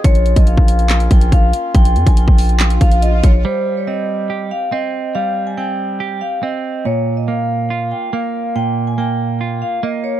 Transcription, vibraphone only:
X:1
M:4/4
L:1/16
Q:1/4=141
K:Dblyd
V:1 name="Vibraphone"
d3 e f6 g2 f4 | g3 a g6 f2 e2 d2 | c3 d e6 f2 e4 | f3 a g6 f2 e4 |
d3 e f6 g2 f4 | g3 a g6 f2 e2 d2 |]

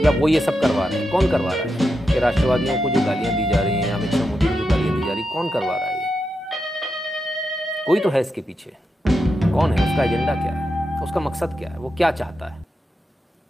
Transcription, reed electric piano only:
X:1
M:4/4
L:1/8
Q:"Swing 16ths" 1/4=101
K:Bbdor
V:1 name="Reed electric piano"
[A,C=D]8 | [A,C=D]8 | [G,DF]2 z6 | z6 [^G,=D^F]2 |
[G,DF]8 |]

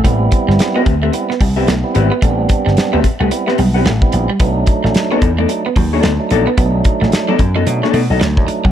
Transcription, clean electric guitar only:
X:1
M:4/4
L:1/16
Q:"Swing 16ths" 1/4=110
K:Amix
V:1 name="Clean electric guitar"
A, z2 G, z B, z A, z B, G, z A, z2 B, | A, z2 G, z B, z A, z B, G, z A, z2 G, | B, z2 A, z B, z A, z B, F, z A, z2 B, | B, z2 A, z F, z F, z A, A, z F, z2 F, |]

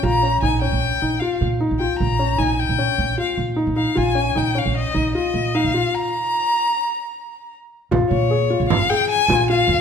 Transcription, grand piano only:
X:1
M:5/4
L:1/8
Q:1/4=152
K:Ebmix
V:1 name="Grand piano"
F D E D2 E F2 E F- | F D E2 D2 F2 E E | F D E D2 E F2 E F- | F z8 z |
F2 A F2 A2 F F2 |]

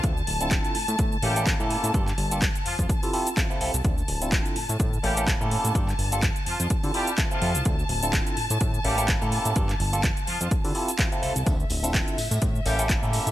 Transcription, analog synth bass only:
X:1
M:4/4
L:1/16
Q:"Swing 16ths" 1/4=126
K:Dm
V:1 name="Analog synth bass" clef=bass
D,, z D,,,3 z A,, A,, A,, z A,,,3 A,, z A,, | G,, z G,,,3 z F,, F,, z6 C,, C,, | D,, z D,,,3 z A,, A,, A,, z A,,,3 A,, z A,, | G,, z G,,,3 z F,, F,, z D, z4 F,, C,, |
D,, z D,,,3 z A,, A,, A,, z A,,,3 A,, z A,, | G,, z G,,,3 z F,, F,, z D, z4 C,, C,, | D,, z D,,,3 z A,, A,, A,, z A,,,3 A,, z A,, |]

